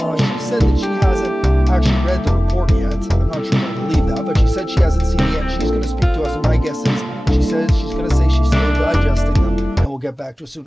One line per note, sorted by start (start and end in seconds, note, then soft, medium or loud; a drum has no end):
0.00 0.52 A#3 medium
0.00 2.65 A#3 medium
0.00 0.53 C4 medium
0.00 0.53 D4 medium
0.00 0.53 F4 medium
0.00 0.54 A4 medium
0.00 0.59 D5 medium
0.00 2.65 A5 medium
0.00 0.59 C6 medium
0.00 closed hi-hat soft
0.19 snare loud
0.19 closed hi-hat medium
0.59 0.77 C2 medium
0.59 2.60 G3 medium
0.59 2.61 A#3 medium
0.59 2.61 D4 medium
0.59 2.62 E4 medium
0.59 2.62 A4 loud
0.59 2.67 E5 medium
0.59 2.67 D6 medium
0.59 kick medium
0.59 snare soft
0.59 closed hi-hat medium
0.83 1.66 G4 medium
0.83 closed hi-hat soft
1.02 kick loud
1.02 closed hi-hat medium
1.25 closed hi-hat soft
1.44 2.18 C2 medium
1.44 closed hi-hat medium
1.67 closed hi-hat soft
1.86 snare loud
1.86 closed hi-hat medium
2.08 closed hi-hat soft
2.27 3.02 F1 medium
2.27 closed hi-hat medium
2.50 closed hi-hat soft
2.67 3.86 G3 medium
2.67 3.86 C4 medium
2.67 3.86 E4 medium
2.67 3.87 F4 medium
2.67 3.87 A4 medium
2.67 5.58 G5 medium
2.67 kick loud
2.67 closed hi-hat medium
2.91 closed hi-hat soft
3.10 3.27 F1 loud
3.10 closed hi-hat medium
3.33 snare soft
3.33 closed hi-hat soft
3.52 snare loud
3.52 closed hi-hat medium
3.92 4.10 D1 medium
3.92 5.52 G3 medium
3.92 5.53 C4 medium
3.92 5.53 E4 medium
3.92 5.53 F4 medium
3.92 5.54 A4 medium
3.92 5.59 C5 medium
3.92 5.59 E6 medium
3.92 kick medium
3.92 closed hi-hat medium
4.16 closed hi-hat soft
4.35 4.52 A1 medium
4.35 kick loud
4.35 closed hi-hat medium
4.58 closed hi-hat soft
4.77 5.62 D1 loud
4.77 kick loud
4.77 closed hi-hat medium
5.00 closed hi-hat soft
5.19 5.33 C4 medium
5.19 snare loud
5.19 closed hi-hat medium
5.41 5.54 C4 medium
5.59 6.35 A#1 loud
5.59 7.19 A#3 medium
5.59 9.32 A#3 medium
5.59 7.19 C4 medium
5.59 7.20 D4 medium
5.59 7.20 F4 medium
5.59 7.20 A4 medium
5.59 7.25 D5 medium
5.59 9.86 A5 medium
5.59 7.25 C6 medium
5.59 closed hi-hat medium
5.83 closed hi-hat soft
6.02 6.17 F4 medium
6.02 kick loud
6.02 closed hi-hat medium
6.25 6.37 F4 medium
6.25 closed hi-hat soft
6.44 6.60 A#1 loud
6.44 closed hi-hat medium
6.67 closed hi-hat soft
6.86 snare loud
6.86 closed hi-hat medium
7.26 7.43 C2 medium
7.26 9.27 G3 medium
7.26 9.28 A#3 medium
7.26 9.28 D4 medium
7.26 9.28 E4 medium
7.26 9.29 A4 loud
7.26 9.33 E5 medium
7.26 9.33 D6 loud
7.26 kick medium
7.26 snare soft
7.26 closed hi-hat medium
7.50 closed hi-hat soft
7.69 kick loud
7.69 closed hi-hat medium
7.92 closed hi-hat soft
8.10 8.85 C2 medium
8.10 closed hi-hat medium
8.33 closed hi-hat soft
8.52 8.90 D4 medium
8.52 snare loud
8.52 closed hi-hat medium
8.75 closed hi-hat soft
8.94 9.68 F1 medium
8.94 9.09 D4 medium
8.94 closed hi-hat medium
9.17 9.29 D4 medium
9.17 closed hi-hat soft
9.34 9.86 G3 medium
9.34 9.86 C4 medium
9.34 9.86 E4 medium
9.34 9.86 F4 medium
9.34 9.86 G4 medium
9.34 9.86 A4 medium
9.34 9.86 E6 medium
9.34 kick loud
9.34 closed hi-hat medium
9.58 closed hi-hat soft
9.77 9.86 F1 loud
9.77 closed hi-hat medium